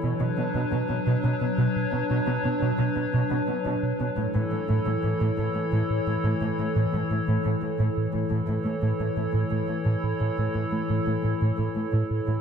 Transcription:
<<
  \new Staff \with { instrumentName = "Ambient pad" } { \time 6/8 \key a \mixolydian \tempo 4. = 58 <fis d' b' cis''>2.~ | <fis d' b' cis''>2. | <e e' a' cis''>2.~ | <e e' a' cis''>2. |
<e e' a' cis''>2.~ | <e e' a' cis''>2. | }
  \new Staff \with { instrumentName = "Analog synth bass" } { \clef bass \time 6/8 \key a \mixolydian b,16 b,16 b16 b,16 b,16 b,16 b,16 b,16 b16 b,16 b,16 b,16 | b,16 b,16 b16 b,16 b,16 b,16 b,16 b,16 b16 b,16 b,16 b,16 | a,16 a,16 a16 a,16 a,16 a,16 a,16 a,16 a16 a,16 a,16 a,16 | a,16 a,16 a16 a,16 a,16 a,16 a,16 a,16 a16 a,16 a,16 a,16 |
a,16 a,16 a16 a,16 a,16 a,16 a,16 a,16 a16 a,16 a,16 a,16 | a,16 a,16 a16 a,16 a,16 a,16 a,16 a,16 a16 a,16 a,16 a,16 | }
  \new Staff \with { instrumentName = "Cello section" } { \clef bass \time 6/8 \key a \mixolydian b,16 b,16 b,16 b,16 b,16 b,16 b,16 b,16 b,16 b,16 r16 b,16 | b,16 b,16 b,16 b,16 b,16 b,16 b,16 b,16 b,16 b,16 r16 b,16 | a,16 a,16 a,16 a,16 a,16 a,16 a,16 a,16 a,16 a,16 r16 a,16 | a,16 a,16 a,16 a,16 a,16 a,16 a,16 a,16 a,16 a,16 r16 a,16 |
a,16 a,16 a,16 a,16 a,16 a,16 a,16 a,16 a,16 a,16 r16 a,16 | a,16 a,16 a,16 a,16 a,16 a,16 a,16 a,16 a,16 a,16 r16 a,16 | }
>>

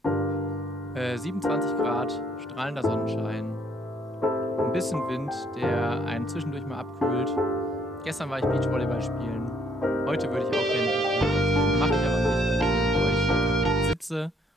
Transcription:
<<
  \new Staff \with { instrumentName = "Lead electric guitar" } { \time 4/4 \key g \minor \tempo 4 = 86 r1 | r1 | r1 | r2. g'4 |
bes'4 c''4 bes'4. bes'8 | }
  \new Staff \with { instrumentName = "Upright piano" } { \time 4/4 \key g \minor << { r1 | r2. c'''8 g''8 | r1 | r2 r8 <f' bes'>16 <g' c''>16 <a' d''>16 <bes' ees''>16 <c'' f''>16 <d'' g''>16~ |
<d'' g''>16 r2. r8. | } \\ { <d' f' g' bes'>2 <d' f' g' bes'>8 <d' f' g' a'>4. | <c' e' g' a'>2 <c' e' g' a'>8 <c' e' g' a'>4. | <d' f' g' bes'>2 <d' f' g' a'>8 <d' f' g' a'>4. | <c' ees' g' a' bes'>2 <c' ees' g' bes'>8 r4. |
<d' f' g' bes'>8 <d' f' g' a''>8 <d' f' g' a'>8 <d' f' g' a'>8 <d' f' g' a''>8 <d' f' g' bes'>8 <d' f' g' bes'>8 <d' f' g' a''>8 | } >> }
  \new Staff \with { instrumentName = "Upright piano" } { \clef bass \time 4/4 \key g \minor <g, d>1 | <a, e>1 | <g, d>1 | <c, g,>1 |
<g, d>4. r2 r8 | }
  \new Staff \with { instrumentName = "Picked electric bass" } { \clef bass \time 4/4 \key g \minor r1 | r1 | r1 | r1 |
g,,8. bes,,4.~ bes,,16 g,,8 bes,,8 g,,8 | }
>>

